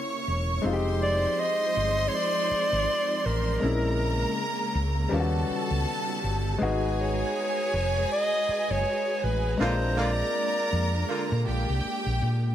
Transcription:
Already playing: string machine C#3 A#3 C#4 E4, grand piano A#3 C#4 E4 G4, violin section C#5 C#6
0.28 fingered electric bass E1
0.62 fingered electric bass F1, string machine F3 G#3 C4 D#4, grand piano G#3 C4 D#4, violin section C5 C6
0.66 grand piano F4
0.73 grand piano G4
1.03 clarinet D5
1.39 clarinet D#5
1.77 fingered electric bass G1
2.08 clarinet C#5
2.15 clarinet D5
2.51 muted fingered electric bass stroke
2.73 fingered electric bass G#1
3.26 fingered electric bass A1, clarinet A#4
3.60 fingered electric bass A#1, string machine C#3 G#3 A#3, grand piano G#3 C4 C#4, violin section A#4 A#5
3.64 grand piano E4
4.75 fingered electric bass C#2
5.09 fingered electric bass D#2, string machine D#3 G3 B3 F#4, grand piano G3 B3 C#4, violin section A4 A5
5.14 grand piano F4
5.20 grand piano F#4
5.50 muted fingered electric bass stroke
5.71 fingered electric bass C#2
6.24 fingered electric bass G1
6.58 fingered electric bass G#1, grand piano G#3 B3 D#4, string machine G#3 F#4 B4 A#5, violin section G#4 G#5
6.63 grand piano F#4
7.01 clarinet C#5
7.74 fingered electric bass F1
8.12 clarinet D#5
8.49 muted fingered electric bass stroke
8.71 fingered electric bass F#1, clarinet C#5
9.24 fingered electric bass A1, clarinet B4
9.57 fingered electric bass A#1, horn section D3 A#3 F4, grand piano G#3 C4 D4, string machine A#3 D4, violin section A#4 A#5
9.61 grand piano F4, clarinet C5
9.97 horn section D3 A#3 F4, clarinet D5
10.73 fingered electric bass F2
11.09 horn section D3 A#3 F4
11.32 fingered electric bass A#2
11.47 fingered electric bass A#1, violin section G4 G5
11.69 fingered electric bass C2
11.85 muted fingered electric bass stroke
12.06 fingered electric bass A#1
12.22 fingered electric bass A#2

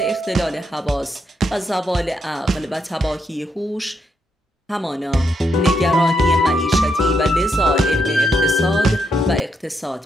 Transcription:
Already playing: soft synth lead E5
0.09 closed hi-hat
0.23 closed hi-hat
0.35 kick, snare, clap
0.50 closed hi-hat
0.63 closed hi-hat
0.77 closed hi-hat
0.89 kick, closed hi-hat
1.03 closed hi-hat
1.15 closed hi-hat
1.29 closed hi-hat
1.41 kick, snare, clap
1.56 closed hi-hat
1.68 closed hi-hat
1.83 closed hi-hat
1.95 kick, closed hi-hat
2.09 closed hi-hat
2.21 closed hi-hat
2.35 closed hi-hat
2.48 kick, snare, clap
2.62 closed hi-hat
2.75 closed hi-hat
2.89 closed hi-hat
3.01 kick, crash
5.13 analog synth bass E2, kick, crash
5.27 closed hi-hat
5.40 analog synth bass E2, closed hi-hat
5.53 tine electric piano D4 F#4 G4 B4, closed hi-hat
5.66 soft synth lead C#6, kick, snare, clap
5.81 analog synth bass E2, closed hi-hat
5.93 analog synth bass E3, soft synth lead B5, closed hi-hat
6.07 closed hi-hat
6.19 analog synth bass E2, tine electric piano D4 F#4 G4 B4, kick, closed hi-hat
6.34 closed hi-hat
6.46 analog synth bass E2, soft synth lead D6, closed hi-hat
6.60 closed hi-hat
6.73 analog synth bass D2, kick, snare, clap
6.87 closed hi-hat
6.98 analog synth bass A#1, tine electric piano D4 F#4 G4 B4, soft synth lead E6, open hi-hat
7.13 closed hi-hat
7.26 analog synth bass A1, kick, closed hi-hat
7.40 closed hi-hat
7.52 analog synth bass A1, soft synth lead E6, closed hi-hat
7.66 tine electric piano C#4 F#4 G4 B4, closed hi-hat
7.79 soft synth lead G6, kick, snare, clap
7.93 analog synth bass A1, closed hi-hat
8.05 analog synth bass A2, soft synth lead G6, closed hi-hat
8.20 closed hi-hat
8.32 analog synth bass A1, tine electric piano C#4 F#4 G4 B4, kick, closed hi-hat
8.47 closed hi-hat
8.59 analog synth bass E2, closed hi-hat
8.73 closed hi-hat
8.85 analog synth bass A2, kick, snare, clap
8.99 closed hi-hat
9.11 analog synth bass B1, tine electric piano C#4 D4 F#4 A4, open hi-hat
9.26 analog synth bass C2, closed hi-hat

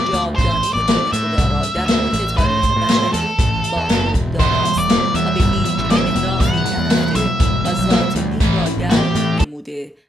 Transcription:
Already playing: lead electric guitar D5
0.13 picked electric bass D2, closed hi-hat
0.36 picked electric bass A1, lead electric guitar C5, kick, closed hi-hat
0.63 closed hi-hat
0.73 picked electric bass A1, lead electric guitar D5
0.87 snare, closed hi-hat
1.12 picked electric bass A2, lead electric guitar E5, closed hi-hat
1.38 picked electric bass C2, kick, closed hi-hat
1.63 closed hi-hat
1.76 picked electric bass D2
1.86 lead electric guitar E5, snare, closed hi-hat
2.13 picked electric bass A1, closed hi-hat
2.37 picked electric bass A2, lead electric guitar C5, kick, closed hi-hat
2.63 kick, closed hi-hat
2.76 picked electric bass A2
2.88 snare, closed hi-hat
3.13 picked electric bass E2, lead electric guitar A4, closed hi-hat
3.39 picked electric bass A1, kick, closed hi-hat
3.64 closed hi-hat
3.76 picked electric bass E2
3.89 picked electric bass F#1, snare, closed hi-hat
4.14 picked electric bass E1, kick, closed hi-hat
4.39 picked electric bass E1, distorted electric guitar E2 B2 E3, twelve-string acoustic guitar E2 B2 E3 G3 E4, overdriven electric guitar B3, lead electric guitar C5, kick, closed hi-hat
4.65 distorted electric guitar E2 B2, overdriven electric guitar E3 G3, closed hi-hat
4.76 picked electric bass E1, lead electric guitar D5
4.89 distorted electric guitar E2 B2, twelve-string acoustic guitar E3 G3 B3, snare, closed hi-hat
5.14 distorted electric guitar E2 B2, picked electric bass E2, twelve-string acoustic guitar E3 G3 B3 E4, lead electric guitar E5, closed hi-hat
5.40 picked electric bass G1, distorted electric guitar E2 B2, twelve-string acoustic guitar E3 G3 B3 E4, kick, closed hi-hat
5.64 distorted electric guitar E2 B2, overdriven electric guitar E3 G3, closed hi-hat
5.78 picked electric bass A1
5.89 distorted electric guitar E2 B2, twelve-string acoustic guitar E3 G3 B3 E4, lead electric guitar E5, snare, closed hi-hat
6.14 picked electric bass E1, distorted electric guitar E2 B2, twelve-string acoustic guitar E3 G3 B3 E4, closed hi-hat
6.40 twelve-string acoustic guitar E2 B2 E3 G3 B3 E4, distorted electric guitar E2 B2, picked electric bass E2, lead electric guitar F#5, kick, closed hi-hat
6.64 distorted electric guitar E2 B2, overdriven electric guitar E3 G3, closed hi-hat
6.77 picked electric bass E2
6.89 distorted electric guitar E2 B2, twelve-string acoustic guitar E3 G3 B3 E4, snare, closed hi-hat
7.14 picked electric bass B1, distorted electric guitar E2 B2, twelve-string acoustic guitar E3 G3 B3 E4, lead electric guitar E5, closed hi-hat
7.39 picked electric bass E1, distorted electric guitar E2 B2, twelve-string acoustic guitar E3 G3 B3 E4, kick, closed hi-hat
7.64 distorted electric guitar E2 B2, overdriven electric guitar E3 G3, closed hi-hat
7.78 picked electric bass B1
7.89 distorted electric guitar E2 B2, twelve-string acoustic guitar E3 G3 B3 E4, snare, closed hi-hat
8.15 picked electric bass D2, distorted electric guitar E2 B2, twelve-string acoustic guitar E3 G3 B3 E4, closed hi-hat
8.40 picked electric bass A1, distorted electric guitar A2 E3 A3, twelve-string acoustic guitar A2 E3 A3 C4 E4, kick, closed hi-hat
8.65 overdriven electric guitar A2 E3, distorted electric guitar A2 E3, closed hi-hat
8.77 picked electric bass A1
8.90 overdriven electric guitar A2, distorted electric guitar A2 E3, twelve-string acoustic guitar E3 A3 C4 E4, lead electric guitar G4, snare, closed hi-hat
9.15 picked electric bass A2, overdriven electric guitar A2 E3, distorted electric guitar A2 E3, twelve-string acoustic guitar A3 C4 E4, closed hi-hat
9.39 picked electric bass C2, overdriven electric guitar A2, distorted electric guitar A2 E3, twelve-string acoustic guitar E3 A3, lead electric guitar A4, kick, closed hi-hat

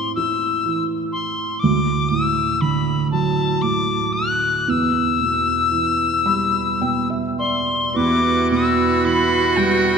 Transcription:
Already playing: felt piano A2 E3 C4, tin whistle C6
0.16 felt piano E4, tin whistle E6
0.66 felt piano E3
1.12 tin whistle C6
1.59 felt piano D2, tin whistle D6
2.09 felt piano A2, tin whistle E6
2.61 felt piano D3, tin whistle B5
3.11 felt piano F#3, tin whistle A5
3.62 felt piano A2, tin whistle D6
4.13 tin whistle F#6
4.68 felt piano E2, tin whistle E6
5.21 felt piano B2
5.72 felt piano E3
6.25 felt piano G3 B5
6.81 felt piano B2 G5
7.10 felt piano E5
7.39 felt piano D5, tin whistle C6
7.95 felt piano E2, accordion G3 E4 B4, cello F#4, tin whistle D6
8.51 felt piano B2, tin whistle E6
9.04 felt piano E3, tin whistle B5
9.57 felt piano G3, tin whistle G5

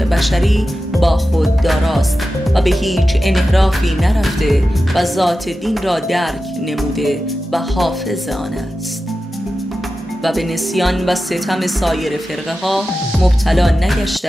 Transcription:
Already playing: sub bass A1, ambient pad G3 A3 C4, kalimba C5
0.05 marimba D4, shaker
0.18 clap, high conga, djembe tone, shaker
0.31 high conga, shaker
0.42 marimba G4, kick, djembe tone, shaker
0.56 marimba A3, low conga, shaker
0.67 marimba C4, high conga, shaker
0.82 shaker
0.94 sub bass D2, ambient pad D3 A3 E4 F4, marimba A3, kalimba C5, kick, shaker
1.06 high conga, shaker
1.19 marimba G3, shaker
1.32 marimba C4, djembe tone, shaker
1.44 kalimba E5, kick, shaker
1.58 marimba A3, djembe slap, shaker
1.70 sub bass C2, marimba C4, clap, djembe slap, high conga, shaker
1.83 shaker
1.95 marimba A3, kalimba D5, kick, high conga, low conga, shaker
2.09 marimba D4, shaker
2.21 clap, djembe tone, shaker
2.35 kalimba C5, high conga, shaker
2.46 marimba G4, kick, shaker
2.59 marimba A3, shaker
2.71 marimba C4, kalimba D5, djembe slap, djembe tone, djembe bass, shaker
2.84 shaker
2.96 sub bass C2, ambient pad C3 G3 D4, marimba A3, kalimba E5, kick, shaker
3.10 high conga, shaker
3.22 marimba G3, kalimba D5, shaker
3.35 marimba C4, clap, djembe tone, shaker
3.48 kick, shaker
3.61 marimba A3, djembe slap, djembe bass, low conga, shaker
3.73 sub bass A1, marimba C4, clap, djembe slap, high conga, shaker
3.86 shaker
3.99 marimba A3, kick, high tom, shaker
4.12 marimba D4, high tom, shaker
4.23 clap, high tom, djembe tone, high conga, low conga, shaker
4.37 sub bass G1, mid tom, high conga, shaker
4.49 marimba G4, kick, mid tom, djembe tone, shaker
4.62 marimba A3, djembe tone, low conga, shaker
4.75 sub bass E2, marimba C4, mid tom, high conga, shaker
4.89 clap, mid tom, shaker
5.01 ambient pad A2 E3 A3 C4, kalimba C5, crash, shaker
5.13 shaker
5.26 shaker
5.39 djembe tone, shaker
5.52 shaker
5.65 djembe slap, shaker
5.77 djembe slap, shaker
5.90 shaker
6.03 kalimba E5, shaker
6.16 shaker
6.28 djembe tone, shaker
6.42 shaker
6.53 shaker
6.66 shaker
6.78 djembe slap, djembe tone, djembe bass, shaker
6.91 shaker
7.05 kalimba D5, shaker
7.17 shaker
7.29 shaker
7.42 shaker
7.54 shaker
7.67 djembe slap, djembe bass, shaker
7.80 kalimba C5, djembe slap, shaker
7.94 shaker
8.05 shaker
8.19 shaker
8.31 djembe tone, shaker
8.45 shaker
8.56 djembe tone, shaker
8.70 shaker
8.83 shaker
8.96 shaker
9.08 ambient pad D3 A3 E4 F4, marimba A3, riser, shaker
9.22 shaker
9.33 marimba G3, shaker
9.46 marimba C4, djembe tone, shaker
9.59 shaker
9.71 marimba A3, djembe slap, shaker
9.84 marimba C4, djembe slap, shaker
9.97 shaker
10.09 marimba A3, shaker
10.22 marimba D4, shaker
10.34 djembe tone, shaker
10.47 shaker
10.60 marimba G4, shaker
10.72 marimba A3, shaker
10.85 marimba C4, djembe slap, djembe tone, djembe bass, shaker
10.98 shaker
11.10 ambient pad C3 G3 D4 E4, marimba A3, shaker
11.25 shaker
11.36 marimba G3, shaker
11.49 marimba C4, shaker
11.61 shaker
11.73 marimba A3, djembe slap, djembe bass, shaker
11.86 marimba C4, djembe slap, shaker
12.00 shaker
12.77 high tom
12.88 kalimba G5, mid tom
13.02 mid tom
13.14 sub bass A1, ambient pad G3 A3 C4, marimba A3, kick, shaker
13.28 shaker
13.39 marimba G3, shaker
13.53 marimba C4, high conga, shaker
13.65 kalimba E5, kick, shaker
13.78 marimba A3, shaker
13.90 sub bass G1, marimba C4, clap, high conga, shaker
14.04 shaker

